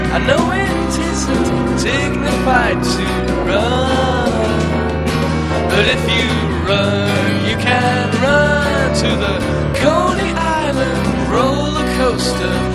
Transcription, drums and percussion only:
0.05 kick, closed hi-hat, tambourine
0.37 snare, closed hi-hat, tambourine
0.70 closed hi-hat
1.02 closed hi-hat
1.34 kick, closed hi-hat, tambourine
1.67 closed hi-hat, tambourine
1.99 closed hi-hat, tambourine
2.31 snare, closed hi-hat, tambourine
2.64 closed hi-hat
2.96 closed hi-hat
3.28 kick, closed hi-hat, tambourine
3.59 closed hi-hat, tambourine
3.93 kick, snare, closed hi-hat, tambourine
4.26 snare, tambourine
4.42 snare
4.59 snare
4.89 floor tom
5.07 snare
5.22 kick, crash
5.54 closed hi-hat
5.87 closed hi-hat
6.18 snare, closed hi-hat
6.51 closed hi-hat
6.84 closed hi-hat
7.16 kick, closed hi-hat
7.48 closed hi-hat
7.81 kick, closed hi-hat
8.12 snare, closed hi-hat
8.46 closed hi-hat
8.78 closed hi-hat
9.10 kick, closed hi-hat
9.42 closed hi-hat
9.76 closed hi-hat
10.07 snare, closed hi-hat
10.40 closed hi-hat
10.73 closed hi-hat
11.05 kick, closed hi-hat
11.37 closed hi-hat

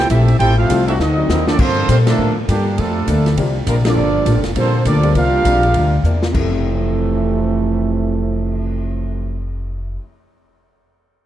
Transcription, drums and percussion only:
0.10 kick, hi-hat pedal, ride
0.28 ride
0.40 kick, ride
0.70 kick, hi-hat pedal, ride
0.88 ride
1.00 snare
1.29 snare, hi-hat pedal
1.47 snare
1.59 kick, crash
1.89 kick, hi-hat pedal, ride
2.07 snare, ride
2.49 kick, hi-hat pedal, ride
2.78 kick, ride
3.08 kick, hi-hat pedal, ride
3.26 snare, ride
3.37 kick, ride
3.67 kick, hi-hat pedal, ride
3.85 snare, ride
4.26 kick, hi-hat pedal, ride
4.44 snare, ride
4.56 kick, ride
4.85 kick, hi-hat pedal, ride
5.03 ride
5.15 kick, ride
5.45 kick, hi-hat pedal, ride
5.63 ride
5.74 kick, ride
6.04 hi-hat pedal
6.23 snare
6.34 kick, crash
6.53 cymbal swell

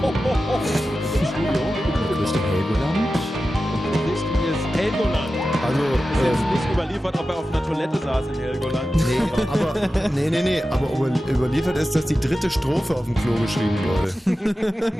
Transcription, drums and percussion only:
0.05 mid tom
0.15 floor tom
0.25 floor tom
0.35 kick, crash
0.55 crash
0.75 snare, clap, crash
0.85 snare
0.95 crash
1.15 kick, crash
1.35 crash
1.55 snare, clap, crash
1.75 snare, crash
1.85 kick
1.95 kick, crash
2.15 crash
2.35 snare, clap, crash
2.55 crash
2.75 kick, crash
2.95 crash
3.15 snare, clap, crash
3.35 crash
3.45 kick
3.55 kick, crash
3.75 crash
3.94 snare, clap, crash
4.06 snare
4.15 crash
4.35 kick, crash
4.55 crash
4.74 snare, clap, crash
4.95 snare, crash
5.05 kick
5.14 kick, crash
5.34 crash
5.53 snare, clap, crash
5.65 snare
5.75 crash
5.94 kick, crash
6.14 kick, crash
6.34 snare, clap
6.54 snare
6.64 floor tom
6.74 kick, crash
6.94 closed hi-hat
7.14 snare, closed hi-hat
7.35 closed hi-hat
7.54 kick, closed hi-hat
7.74 closed hi-hat
7.94 snare, closed hi-hat
8.14 kick, closed hi-hat
8.34 closed hi-hat
8.54 closed hi-hat
8.74 snare, closed hi-hat
8.94 kick, closed hi-hat
9.14 closed hi-hat
9.35 closed hi-hat
9.55 snare, closed hi-hat
9.75 closed hi-hat
9.94 kick, closed hi-hat
10.14 closed hi-hat
10.34 snare, closed hi-hat
10.55 closed hi-hat
10.75 kick, closed hi-hat
10.86 snare
10.95 closed hi-hat
11.15 snare, closed hi-hat
11.35 kick, closed hi-hat
11.55 closed hi-hat
11.75 closed hi-hat
11.95 snare, closed hi-hat
12.15 kick, closed hi-hat
12.36 closed hi-hat
12.56 kick, closed hi-hat
12.76 snare, closed hi-hat
12.97 closed hi-hat
13.16 kick, closed hi-hat
13.36 closed hi-hat
13.56 snare, closed hi-hat
13.77 closed hi-hat
13.96 kick, closed hi-hat

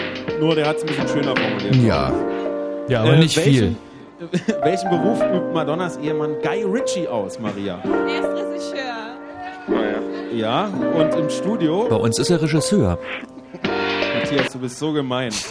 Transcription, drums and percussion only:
0.15 closed hi-hat
0.28 kick, closed hi-hat
0.51 closed hi-hat
0.64 closed hi-hat
0.87 snare, closed hi-hat
1.00 kick, closed hi-hat
1.23 closed hi-hat
1.36 snare, closed hi-hat
1.59 closed hi-hat
1.73 closed hi-hat
1.95 closed hi-hat
13.65 kick, closed hi-hat, crash
13.90 closed hi-hat
14.02 closed hi-hat
14.24 kick, closed hi-hat
14.38 snare, closed hi-hat

